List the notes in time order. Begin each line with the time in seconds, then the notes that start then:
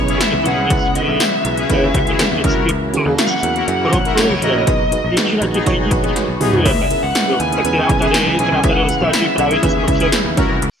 Already playing: B1 C#3 E3 G#3 B3 C#4 E4 G#4 B4 C#5
0.08 C#4 E4 G#4, closed hi-hat
0.20 C#4 E4 G#4 B4 E5, snare, closed hi-hat, tambourine
0.33 C#2
0.45 B1 C#4 E4 G#4 B4 F#5, closed hi-hat
0.58 C2
0.70 C#2 C#4 E4 F#4 G#4 B4, kick, closed hi-hat
0.95 C#4 E4 G#4 B4 E5, closed hi-hat
1.08 B1
1.20 C#4 E4 G#4 B4, snare, closed hi-hat, tambourine
1.45 B1 C#4 E4 G#4 B4, closed hi-hat
1.57 C#4 E4 G#4, closed hi-hat
1.69 D#2 C#4 E4 G#4 B4, kick, closed hi-hat
1.82 C#4 E4 G#4
1.94 C#2 C#4 E4 G#4 B4 F#5, kick, closed hi-hat
2.07 C#4 E4 G#4, closed hi-hat
2.19 C#4 E4 G#4 B4 G#5, snare, closed hi-hat, tambourine
2.32 D#2
2.44 C#2 F#3 A#3 C#4 E4 F#4 A#4 A#5, kick, closed hi-hat
2.56 C2
2.69 C#2, closed hi-hat
2.93 C#4 E4 F#4 G#4, closed hi-hat
3.06 D#2
3.18 C#4 E4 F#4 A#4 F#5, snare, closed hi-hat, tambourine
3.43 E2 C#4 E4 F#4 A#4, closed hi-hat
3.56 E4 F#4 A#4, closed hi-hat
3.68 F#2 C#4 E4 F#4 G#4 F#5, closed hi-hat
3.81 E4 F#4 A#4
3.92 A#1 C#4 E4 F#4 C#5, kick, closed hi-hat
4.05 E4 F#4 A#4, closed hi-hat
4.17 C#4 E4 F#4 A#4 C#5, snare, closed hi-hat, tambourine
4.30 C#2
4.42 A1 C#4 E4 F#4 A#4 D#5, closed hi-hat
4.55 A#1
4.67 B1 D#3 G#3 B3 D#4 F#4 G#4 B4, kick, closed hi-hat
4.92 D#4 F#4 G#4 B4, closed hi-hat
5.04 A#1
5.17 D#4 F#4 G#4 B4, snare, closed hi-hat, tambourine
5.41 A#1 D#4 F#4 G#4 B4, closed hi-hat
5.54 B3 D#4 G#4, closed hi-hat
5.66 B1 D#4 F#4 G#4 C#5, kick, closed hi-hat
5.79 B3 D#4 G#4
5.91 A#1 D#4 F#4 G#4 B4 G#5, kick, closed hi-hat
6.04 B3 D#4 G#4, closed hi-hat
6.16 D#4 F#4 G#4 B4 F#5, snare, closed hi-hat
6.28 B1
6.40 B1 B3 D#4 F#4 G#4 B4 E5, mid tom, open hi-hat
6.53 C2, floor tom
6.65 C#2 C#3 E3 C#4 E4 G#4 B4 E5, kick, crash
6.90 C#4 E4 G#4 A#4, closed hi-hat
7.03 C#2 F#5
7.15 C#4 E4 G#4 B4, snare, closed hi-hat, tambourine
7.40 D#2 C#4 E4 G#4 B4 G#5, closed hi-hat
7.52 C#4 E4 G#4, closed hi-hat
7.64 E2 C#4 E4 G#4 B4, closed hi-hat
7.77 C#4 E4 G#4
7.89 B1 C#4 E4 G#4 B4, kick, closed hi-hat
8.02 C#4 E4 G#4, closed hi-hat
8.14 C#4 E4 G#4 B4, snare, closed hi-hat, tambourine
8.27 C#2
8.39 B1 C#4 E4 G#4 B4 G#5, closed hi-hat
8.52 C2
8.63 C#2 C#4 E4 G#4 B4 F#5, kick, closed hi-hat
8.88 C#4 E4 G#4 B4, closed hi-hat
9.01 B1
9.13 C#4 E4 G#4 B4 E5, snare, closed hi-hat, tambourine
9.38 B1 C#4 E4 G#4 B4, closed hi-hat
9.51 C#4 E4 G#4, closed hi-hat
9.63 D#2 C#4 E4 G#4 B4, kick, closed hi-hat
9.76 C#4 E4 G#4
9.88 C#2 C#4 E4 G#4 B4, kick, closed hi-hat
10.00 C#4 E4 G#4, closed hi-hat
10.12 C#4 E4 G#4 B4, snare, closed hi-hat, tambourine
10.25 D#2
10.37 C#2 F#3 A#3 C#4 E4 F#4 A#4, kick, closed hi-hat
10.50 C2
10.62 C#2, closed hi-hat